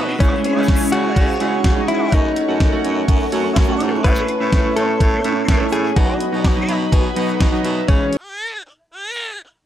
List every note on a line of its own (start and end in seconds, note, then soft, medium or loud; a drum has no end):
0.00 0.13 B2 medium
0.00 0.16 B3 medium
0.00 0.16 D#4 medium
0.00 0.16 F#4 loud
0.00 0.19 B4 medium
0.00 0.19 D#5 medium
0.00 0.19 E5 medium
0.00 0.18 F#5 medium
0.00 0.19 D#6 medium
0.20 0.37 C#3 loud
0.20 0.52 G#3 medium
0.20 0.94 C#4 medium
0.20 0.52 C#4 medium
0.20 0.52 E4 medium
0.20 2.10 G#4 medium
0.20 2.10 C#5 medium
0.20 2.10 G#5 medium
0.20 5.92 C#6 medium
0.20 kick loud
0.20 closed hi-hat medium
0.44 closed hi-hat medium
0.56 0.65 C#3 loud
0.56 0.77 G#3 medium
0.56 0.77 C#4 medium
0.56 0.77 E4 medium
0.68 0.85 C#3 medium
0.68 kick loud
0.68 snare medium
0.68 closed hi-hat medium
0.81 1.33 G#3 medium
0.81 1.33 C#4 medium
0.81 1.33 E4 medium
0.92 1.09 C#3 medium
0.92 1.88 F#4 loud
0.92 closed hi-hat medium
1.16 1.33 C#3 medium
1.16 kick loud
1.16 closed hi-hat medium
1.40 1.57 C#3 medium
1.40 1.72 G#3 medium
1.40 1.72 C#4 medium
1.40 1.72 E4 medium
1.40 closed hi-hat medium
1.64 1.81 C#3 medium
1.64 kick loud
1.64 snare loud
1.64 closed hi-hat medium
1.76 2.08 G#3 medium
1.76 2.08 C#4 medium
1.76 2.08 D#4 medium
1.88 2.13 E4 medium
1.88 closed hi-hat medium
2.12 2.29 F#2 loud
2.12 2.44 A3 medium
2.12 2.44 C#4 medium
2.12 3.04 D#4 medium
2.12 2.44 F#4 medium
2.12 5.93 A4 medium
2.12 4.03 C#5 medium
2.12 4.02 F#5 medium
2.12 kick loud
2.12 closed hi-hat medium
2.36 closed hi-hat medium
2.48 2.57 F#2 medium
2.48 2.69 A3 medium
2.48 2.69 C#4 medium
2.48 2.69 F#4 medium
2.60 2.77 F#2 medium
2.60 kick loud
2.60 snare loud
2.60 closed hi-hat medium
2.72 3.25 A3 medium
2.72 3.25 C#4 medium
2.72 3.25 F#4 loud
2.84 3.01 F#2 loud
2.84 closed hi-hat medium
3.08 3.25 F#2 loud
3.08 kick loud
3.08 closed hi-hat medium
3.32 3.49 F#2 medium
3.32 3.64 A3 medium
3.32 3.64 C#4 medium
3.32 3.64 F#4 medium
3.32 closed hi-hat medium
3.56 3.73 F#2 medium
3.56 kick loud
3.56 snare loud
3.56 closed hi-hat medium
3.68 4.00 A3 medium
3.68 4.00 C#4 medium
3.68 4.00 F#4 medium
3.80 3.97 G#2 medium
3.80 closed hi-hat medium
4.04 4.21 A2 loud
4.04 4.36 A3 medium
4.04 4.36 C#4 medium
4.04 4.36 E4 medium
4.04 4.76 B4 loud
4.04 5.94 C#5 medium
4.04 5.95 E5 medium
4.04 kick loud
4.04 closed hi-hat medium
4.28 closed hi-hat medium
4.40 4.49 A2 medium
4.40 4.61 A3 medium
4.40 4.61 C#4 medium
4.40 4.61 E4 medium
4.52 4.69 A2 medium
4.52 kick loud
4.52 snare loud
4.52 closed hi-hat medium
4.64 5.17 A3 medium
4.64 5.17 C#4 medium
4.64 5.17 E4 medium
4.76 4.93 A2 medium
4.76 5.72 A4 medium
4.76 closed hi-hat medium
5.00 5.17 A2 loud
5.00 kick loud
5.00 closed hi-hat medium
5.24 5.41 A2 loud
5.24 5.56 A3 medium
5.24 5.56 C#4 medium
5.24 5.56 E4 medium
5.24 closed hi-hat medium
5.48 5.65 A2 loud
5.48 kick loud
5.48 snare loud
5.48 closed hi-hat medium
5.60 5.92 A3 medium
5.60 5.92 C#4 medium
5.60 5.92 E4 medium
5.72 5.89 A2 medium
5.72 5.97 G#4 medium
5.72 closed hi-hat medium
5.96 6.13 B2 loud
5.96 6.28 F#3 medium
5.96 6.28 B3 medium
5.96 6.28 D#4 medium
5.96 6.41 F#4 medium
5.96 7.87 F#4 medium
5.96 7.87 B4 medium
5.96 7.87 D#5 medium
5.96 7.87 B5 medium
5.96 kick loud
5.96 closed hi-hat medium
6.20 closed hi-hat medium
6.32 6.41 B2 medium
6.32 6.53 F#3 medium
6.32 6.53 B3 medium
6.32 6.53 D#4 medium
6.44 6.61 B2 medium
6.44 kick loud
6.44 snare loud
6.44 closed hi-hat medium
6.56 7.09 F#3 medium
6.56 7.09 B3 medium
6.56 7.09 D#4 medium
6.68 6.85 B2 loud
6.68 6.91 B5 medium
6.68 closed hi-hat medium
6.92 7.09 B2 loud
6.92 7.15 G#5 medium
6.92 kick loud
6.92 closed hi-hat medium
7.16 7.33 B2 medium
7.16 7.48 F#3 medium
7.16 7.48 B3 medium
7.16 7.48 D#4 medium
7.16 7.39 F#5 medium
7.16 closed hi-hat medium
7.40 7.57 B2 medium
7.40 7.63 D#5 medium
7.40 kick loud
7.40 snare loud
7.40 closed hi-hat medium
7.52 7.84 F#3 medium
7.52 7.84 B3 medium
7.52 7.84 D#4 loud
7.64 7.81 B2 medium
7.64 7.87 E5 medium
7.64 closed hi-hat medium
7.88 8.05 C#3 loud
7.88 8.17 E3 medium
7.88 8.17 G#3 medium
7.88 8.17 C#4 medium
7.88 8.17 G#4 medium
7.88 8.17 C#5 medium
7.88 8.17 G#5 medium
7.88 8.17 C#6 medium
7.88 kick loud
7.88 closed hi-hat medium
8.13 closed hi-hat medium